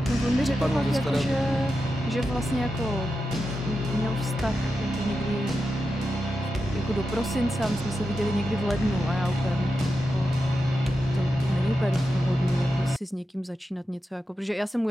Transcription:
<<
  \new Staff \with { instrumentName = "Distorted electric guitar" } { \clef bass \time 4/4 \key c \minor \tempo 4 = 56 <c, g, c>1 | <c, g, c>1 | <c, g, c>1 | }
  \new Staff \with { instrumentName = "Distorted electric guitar" } { \clef bass \time 4/4 \key c \minor <c, g, c>1 | <c, g, c>1 | <c, g, c>1 | }
  \new Staff \with { instrumentName = "Fingered electric bass" } { \clef bass \time 4/4 \key c \minor c,,8 c,,8 ees,,4 ees,,4 bes,,4 | c,,4 c,,4 c,,4 g,,4 | c,,8 c,,8 ees,,4 ees,,4 bes,,4 | }
  \new DrumStaff \with { instrumentName = "Drums" } \drummode { \time 4/4 <cymc bd>8 cymc8 <cymc sn>8 cymc8 <cymc bd>8 cymc8 <cymc sn>8 cymc8 | <cymc bd>8 cymc8 <cymc sn>8 cymc8 <cymc bd>8 cymc8 <cymc sn>8 cymc8 | <cymc bd>8 cymc8 <cymc sn>8 cymc8 <cymc bd>8 cymc8 <cymc sn>8 cymc8 | }
>>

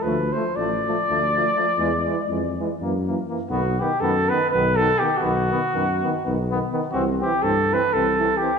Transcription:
<<
  \new Staff \with { instrumentName = "Cornet" } { \time 7/8 \tempo 4 = 122 b'8 c''8 d''2~ d''8~ | d''2~ d''8 r4 | fis'8 g'8 a'8 b'8 b'8 a'8 g'8 | fis'2. r8 |
fis'8 g'8 a'8 b'8 a'4 g'8 | }
  \new Staff \with { instrumentName = "Trombone" } { \time 7/8 a8 a8 a8 a8 a8 a8 a8 | gis8 gis8 gis8 gis8 ais8 ais8 ais8 | b8 b8 b8 b8 b8 b8 b8 | b8 b8 b8 b8 b8 b8 b8 |
c'8 c'8 c'8 c'8 c'8 c'8 c'8 | }
  \new Staff \with { instrumentName = "Euphonium" } { \clef bass \time 7/8 f8 f8 f8 f8 f8 f8 f8 | e8 e8 e8 e8 e8 e8 e8 | dis8 dis8 dis8 dis8 dis8 dis8 dis8 | dis8 dis8 dis8 dis8 dis8 dis8 dis8 |
e8 e8 e8 e8 e8 e8 e8 | }
  \new Staff \with { instrumentName = "Tuba" } { \clef bass \time 7/8 d,4 a,,4 d,4. | e,4 f,4 fis,4. | b,,4 fis,4 b,,4. | b,,4 fis,4 b,,4. |
c,4 g,4 c,4. | }
>>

